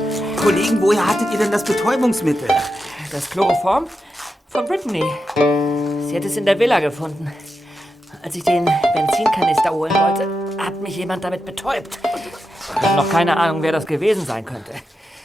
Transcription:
Already playing: koto D3 A3, shamisen D5
0.42 koto D4
1.08 koto F4
1.70 koto A4
2.49 shamisen G5
3.42 shamisen G5
3.49 shamisen F5
4.55 shamisen D5
5.01 shamisen C5
5.36 koto D3
5.41 shamisen D5
8.47 shamisen F5
8.67 shamisen G5
8.84 shamisen F5
8.97 shamisen G5
9.09 shamisen G5
9.13 shamisen F5
9.26 shamisen A5
9.42 shamisen G5
9.58 shamisen A5
9.90 koto G3
9.95 shamisen G5
12.04 shamisen F5
12.76 shamisen A5
12.83 koto G3, shamisen G5

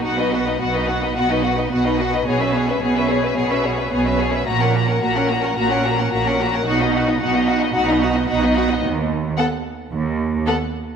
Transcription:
0.05 double bass section B1, cello section B2, viola section B3, violin section F#4 F#5
0.18 viola section D#4, violin section B4 D#5
0.32 viola section B3, violin section F#4 F#5
0.46 viola section D#4, violin section B4 D#5
0.60 double bass section B1, cello section B2, viola section B3, violin section F#4 F#5
0.73 viola section D#4, violin section B4 D#5
0.88 viola section B3, violin section F#4 F#5
1.01 viola section D#4, violin section B4 D#5
1.15 double bass section B1, cello section B2, viola section B3, violin section F#4 F#5
1.29 viola section D#4, violin section B4 D#5
1.43 viola section B3, violin section F#4 F#5
1.57 viola section D#4, violin section B4 D#5
1.71 double bass section B1, cello section B2, viola section B3, violin section F#4 F#5
1.85 viola section D#4, violin section B4 D#5
1.99 viola section B3, violin section F#4 F#5
2.13 viola section D#4, violin section B4 D#5
2.26 double bass section B1, cello section B2, viola section B3, violin section G#4 C#5
2.40 viola section C#4, violin section B4 E5
2.54 viola section B3, violin section G#4 C#5
2.68 viola section C#4, violin section B4 E5
2.81 double bass section B1, cello section B2, viola section B3, violin section G#4 C#5
2.95 viola section C#4, violin section B4 E5
3.09 viola section B3, violin section G#4 C#5
3.23 viola section C#4, violin section B4 E5
3.36 double bass section B1, cello section B2, viola section B3, violin section G#4 C#5
3.50 viola section C#4, violin section B4 E5
3.63 viola section B3, violin section G#4 C#5
3.77 viola section C#4, violin section B4 E5
3.91 double bass section B1, cello section B2, viola section B3, violin section G#4 C#5
4.05 viola section C#4, violin section B4 E5
4.18 viola section B3, violin section G#4 C#5
4.32 viola section C#4, violin section B4 E5
4.46 double bass section A#1, cello section A#2, viola section A#3, violin section F#4 A#5
4.60 viola section C#4, violin section A#4 F#5
4.74 viola section A#3, violin section F#4 A#5
4.87 viola section C#4, violin section A#4 F#5
5.01 double bass section A#1, cello section A#2, viola section A#3, violin section F#4 A#5
5.15 viola section C#4, violin section A#4 F#5
5.29 viola section A#3, violin section F#4 A#5
5.43 viola section C#4, violin section A#4 F#5
5.56 double bass section A#1, cello section A#2, viola section A#3, violin section F#4 A#5
5.71 viola section C#4, violin section A#4 F#5
5.84 viola section A#3, violin section F#4 A#5
5.97 viola section C#4, violin section A#4 F#5
6.11 double bass section A#1, cello section A#2, viola section A#3, violin section F#4 A#5
6.26 viola section C#4, violin section A#4 F#5
6.39 viola section A#3, violin section F#4 A#5
6.52 viola section C#4, violin section A#4 F#5
6.66 double bass section B1, cello section B2, viola section D#4, violin section F#4 F#5
6.80 viola section B3, violin section D#4 D#5
6.93 viola section D#4, violin section F#4 F#5
7.07 viola section B3, violin section D#4 D#5
7.20 double bass section B1, cello section B2, viola section D#4, violin section F#4 F#5
7.34 viola section B3, violin section D#4 D#5
7.47 viola section D#4, violin section F#4 F#5
7.60 viola section B3, violin section D#4 D#5
7.74 double bass section B1, cello section B2, viola section D#4, violin section F#4 F#5
7.87 viola section B3, violin section D#4 D#5
8.01 viola section D#4, violin section F#4 F#5
8.15 viola section B3, violin section D#4 D#5
8.28 double bass section B1, cello section B2, viola section D#4, violin section F#4 F#5
8.42 viola section B3, violin section D#4 D#5
8.55 viola section D#4, violin section F#4 F#5
8.69 viola section B3, violin section D#4 D#5
8.83 cello section D#2, double bass section D#2
9.37 viola section B3, violin section A4 F#5
9.92 cello section D#2, double bass section D#2
10.47 viola section B3, violin section A4 F#5

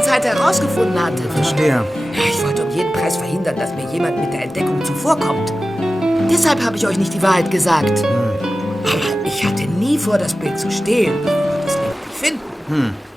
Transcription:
Already playing: nylon-string guitar C#3 F3 B3 D4, hollow-body jazz guitar D5
0.32 nylon-string guitar F3 B3 D4, hollow-body jazz guitar C#5
0.53 nylon-string guitar G#2
0.77 hollow-body jazz guitar F#4
0.93 nylon-string guitar F3 B3 D4
1.34 nylon-string guitar C3 E3 A#3 D4, hollow-body jazz guitar G4
1.57 hollow-body jazz guitar C5
1.94 nylon-string guitar E3 A#3 D4
2.15 nylon-string guitar G2, hollow-body jazz guitar A#4
2.39 hollow-body jazz guitar G#4
2.54 nylon-string guitar A#3 F4 G#4
2.79 hollow-body jazz guitar A4
2.95 nylon-string guitar F3 A3 E4 G4
3.56 nylon-string guitar A3 E4 G4
3.77 nylon-string guitar C3
4.00 hollow-body jazz guitar F4
4.16 nylon-string guitar A3 E4 G4
4.57 nylon-string guitar D3 F#3 C#4 E4
4.61 hollow-body jazz guitar F#4
4.81 hollow-body jazz guitar B4
5.17 nylon-string guitar F#3 C#4 E4, hollow-body jazz guitar A4
5.37 nylon-string guitar A2
5.62 hollow-body jazz guitar G4
5.78 nylon-string guitar F#3 C#4 E4
5.82 hollow-body jazz guitar F#4
6.02 hollow-body jazz guitar E4
6.18 nylon-string guitar A2 G3 B3 D4
6.79 nylon-string guitar G3 B3 D4
6.99 nylon-string guitar E3
7.23 hollow-body jazz guitar G4
7.39 nylon-string guitar G3 B3 D4
7.80 nylon-string guitar G#2 F#3 C#4 D4, hollow-body jazz guitar G#4
8.04 hollow-body jazz guitar C#5
8.40 nylon-string guitar F#3 C#4 D4, hollow-body jazz guitar B4
8.61 nylon-string guitar G#2
8.85 hollow-body jazz guitar A4
9.01 nylon-string guitar F#3 C#4 D4, hollow-body jazz guitar G#4
9.25 hollow-body jazz guitar G4
9.42 nylon-string guitar A2 G3 B3 D4
10.02 nylon-string guitar G3 B3 D4
10.23 nylon-string guitar E3
10.46 hollow-body jazz guitar G4
10.64 nylon-string guitar G3 B3 D4
11.04 nylon-string guitar D3 F#3 C#4 E4, hollow-body jazz guitar A4
11.24 nylon-string guitar F#3 C#4 E4, hollow-body jazz guitar D5
11.44 nylon-string guitar F#3 C#4 E4
11.67 hollow-body jazz guitar C#5
11.84 nylon-string guitar A2

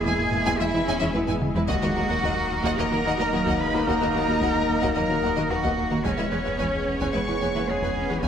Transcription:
Already playing: sub bass E1, analog synth pad B2 G#3 G#4 E5, french horn section G#3 E4, cello section A#3
0.04 double bass section E2, analog synth bass E2, viola section G#3 E4, cello G#4, violin section G#5, taiko
0.18 analog synth bass E2, taiko low-mid
0.32 analog synth bass E2, taiko low-mid
0.45 double bass section E2, analog synth bass E2, viola section G#3 E4, violin section G#5, taiko
0.59 double bass section E2, analog synth bass E2, cello section G#3, viola section G#3 E4, cello E4, violin section E5
0.74 double bass section E2, analog synth bass E3, viola section G#3 E4, violin section B4
0.87 double bass section E2, analog synth bass E2, viola section G#3 E4, cello section C#4, violin section G#5
1.00 double bass section E2, analog synth bass E3, viola section G#3 E4, violin section E5
1.14 analog synth bass E2, double bass section E2, viola section G#3 E4, cello section B3, violin section B4, taiko high
1.26 analog synth bass E2, double bass section E2, viola section G#3 E4, violin section G#5, taiko low-mid
1.42 analog synth bass E2, cello section G#3, taiko mid
1.54 double bass section E2, analog synth bass E3, viola section G#3 E4, violin section B4, taiko low
1.68 sub bass D#1, analog synth bass D#2, double bass section D#2, analog synth pad F#3 A#3 A#4 D#5, viola section A#3 F#4, french horn section A#3 D#4, cello F#4, violin section D#5 F#5, taiko
1.82 double bass section D#2, analog synth bass D#3, viola section A#3 F#4, violin section A#4 D#5
1.96 analog synth bass D#2, double bass section D#2, viola section A#3 F#4, violin section F#4 A#4
2.09 analog synth bass D#2, double bass section D#2, viola section A#3 F#4, violin section A#4 D#5
2.22 analog synth bass D#2, double bass section D#2, viola section A#3 F#4, cello section A#3, violin section D#5 F#5, taiko
2.37 analog synth bass D#2
2.51 analog synth bass D#2
2.63 double bass section D#2, analog synth bass D#2, viola section A#3 F#4, violin section D#5 F#5, taiko
2.77 double bass section D#2, analog synth bass D#2, viola section A#3 F#4, violin section A#4 D#5 A#5, cello A#4
2.91 double bass section D#2, analog synth bass D#3, viola section A#3 F#4, violin section F#4 A#4
3.04 double bass section D#2, analog synth bass D#2, viola section A#3 F#4, violin section D#5 F#5
3.18 double bass section D#2, analog synth bass D#3, viola section A#3 F#4, violin section A#4 D#5
3.32 analog synth bass D#2, double bass section D#2, cello section F#3, viola section A#3 F#4, violin section F#4 A#4
3.45 analog synth bass D#2, double bass section D#2, viola section A#3 F#4, violin section D#5 F#5, taiko
3.60 analog synth bass D#2, cello section G#3, cello B4, violin section B5
3.73 double bass section D#2, analog synth bass D#3, viola section A#3 F#4, violin section F#4 A#4
3.86 analog synth bass D#2, double bass section D#2, viola section A#3 F#4, cello section A#3, cello A#4, violin section D#5 F#5 A#5, taiko
4.01 double bass section D#2, analog synth bass D#3, viola section A#3 F#4, violin section A#4 D#5
4.14 analog synth bass D#2, double bass section D#2, viola section A#3 F#4, violin section F#4 A#4
4.28 analog synth bass D#2, double bass section D#2, viola section A#3 F#4, violin section A#4 D#5
4.41 analog synth bass D#2, double bass section D#2, cello section G#3, viola section A#3 F#4, violin section D#5 F#5, taiko
4.55 analog synth bass D#2
4.69 analog synth bass D#2, cello section A#3
4.81 double bass section D#2, analog synth bass D#2, viola section A#3 F#4, violin section D#5 F#5, taiko
4.95 analog synth bass D#2, double bass section D#2, cello section F#3, viola section A#3 F#4, violin section A#4 D#5 A#5, cello A#4
5.09 double bass section D#2, analog synth bass D#3, viola section A#3 F#4, violin section F#4 A#4
5.22 analog synth bass D#2, double bass section D#2, viola section A#3 F#4, cello section A#3, violin section D#5 F#5
5.36 double bass section D#2, analog synth bass D#3, viola section A#3 F#4, violin section A#4 D#5
5.50 analog synth bass D#2, double bass section D#2, viola section A#3 F#4, cello section B3, violin section F#4 A#4 F#5, cello F#4
5.63 analog synth bass D#2, double bass section D#2, viola section A#3 F#4, violin section D#5 F#5, taiko
5.77 analog synth bass D#2, cello section A#3
5.90 double bass section D#2, analog synth bass D#3, viola section A#3 F#4, violin section F#4 A#4
6.04 sub bass E1, analog synth bass E2, double bass section E2, viola section G#3 B4, analog synth pad G#3 B3 G#4 C#5, cello section G#3, french horn section B3 C#4, cello C#4, violin section C#5 G#5, taiko
6.18 double bass section E2, analog synth bass E3, viola section G#3 B4, violin section B4 E5
6.31 analog synth bass E2, double bass section E2, viola section G#3 B4, cello section B3, violin section G#4 C#5
6.44 double bass section E2, analog synth bass E2, viola section G#3 B4, violin section B4 E5
6.58 double bass section E2, analog synth bass E2, viola section G#3 B4, cello section C#4, violin section C#5 G#5, taiko
6.74 analog synth bass E2
6.87 analog synth bass E2
7.00 double bass section E2, analog synth bass E2, viola section G#3 B4, violin section C#5 G#5, taiko
7.13 double bass section E2, analog synth bass E2, cello section G#3, viola section G#3 B4, violin section B4 E5 C#6, cello C#5
7.26 double bass section E2, analog synth bass E3, viola section G#3 B4, violin section G#4 C#5
7.40 double bass section E2, analog synth bass E2, viola section G#3 B4, cello section A#3, violin section C#5 G#5
7.55 double bass section E2, analog synth bass E3, viola section G#3 B4, violin section B4 E5
7.68 analog synth bass E2, double bass section E2, cello section G#3, viola section G#3 B4, violin section G#4 C#5 G#5, cello G#4
7.82 analog synth bass E2, double bass section E2, viola section G#3 B4, violin section C#5 G#5, taiko
7.96 analog synth bass E2, cello section C#4
8.09 double bass section E2, analog synth bass E3, viola section G#3 B4, violin section G#4 C#5
8.22 analog synth bass E2, viola section G#3 B4, cello section B3, cello E4, violin section C#5 E5 G#5, taiko

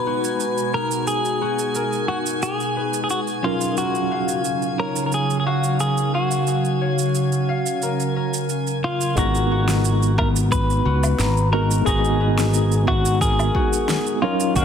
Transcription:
Already playing: ambient pad B2 G#3 D#4 F#4, tine electric piano G#3 B3 D#4 F#4, clean electric guitar B4, synth texture G#5 G#6, harp A#5
0.07 harp F#4
0.24 shaker
0.40 shaker
0.58 shaker
0.74 harp B3, clean electric guitar A#4
0.91 shaker
1.07 ambient pad G#4, clean electric guitar G#4, shaker
1.25 shaker
1.41 harp F#4
1.59 shaker
1.75 harp A#4, shaker
1.93 shaker
2.08 clean electric guitar F#4, harp F#4
2.26 shaker
2.42 clean electric guitar G#4, shaker
2.60 shaker
2.76 harp B4
2.94 shaker
3.04 clean electric guitar G#4
3.10 clean electric guitar F#4, shaker
3.27 shaker
3.42 ambient pad C#3 F#3 F5, tine electric piano F#3 C#4 D#4 A#4 F5, harp F4, clean electric guitar F4
3.61 shaker
3.77 clean electric guitar F#4, harp A#4, shaker
3.95 shaker
4.11 harp F5
4.28 shaker
4.45 shaker
4.62 shaker
4.79 clean electric guitar A#4, harp C#5
4.96 shaker
5.06 clean electric guitar A#4
5.12 clean electric guitar G#4, shaker
5.30 shaker
5.40 clean electric guitar G#4
5.46 clean electric guitar F#4, harp F5
5.64 shaker
5.80 clean electric guitar G#4, harp A#4, shaker
5.98 shaker
6.13 ambient pad C#4, clean electric guitar F#4, harp F5
6.31 shaker
6.47 shaker
6.65 shaker
6.81 harp C#5
6.99 shaker
7.15 shaker
7.32 shaker
7.49 harp F5
7.66 shaker
7.82 harp A#4, shaker
8.00 shaker
8.16 harp A#4
8.34 shaker
8.49 shaker
8.67 shaker
8.84 harp F4, clean electric guitar F4
9.01 shaker
9.15 fingered electric bass G#1, tine electric piano G#3 B3 D#4 F#4 A#5, clean electric guitar F#4, harp A#4, kick, shaker
9.35 shaker
9.51 harp F#4
9.68 snare, shaker
9.85 shaker
10.03 shaker
10.18 harp B3, clean electric guitar A#4, kick, low woodblock
10.36 shaker
10.52 clean electric guitar B4, kick, shaker
10.70 shaker
10.85 fingered electric bass C#2, harp F#4
11.03 low woodblock, shaker
11.19 fingered electric bass G#1, harp A#5, snare, shaker
11.37 shaker
11.52 tine electric piano G#3 B3 D#4 F#4 A#4, harp F#4, clean electric guitar A#4
11.71 shaker
11.85 fingered electric bass G#1, tine electric piano G#3 B3 D#4 F#4 A#5, clean electric guitar G#4, kick, shaker
12.05 shaker
12.21 harp B4
12.38 snare, shaker
12.54 shaker
12.72 shaker
12.87 clean electric guitar F#4, harp F#4, kick, low woodblock
13.05 shaker
13.21 clean electric guitar G#4, harp A#4, kick, shaker
13.39 low woodblock, shaker
13.55 harp F#4, kick
13.73 shaker
13.89 snare, shaker
14.07 shaker
14.22 tine electric piano F#3 C#4 D#4 F4 A#4, clean electric guitar F4, harp C#5
14.40 shaker
14.54 fingered electric bass D#2, tine electric piano F#3 C#4 D#4 A#4 F5, clean electric guitar F#4, kick, shaker

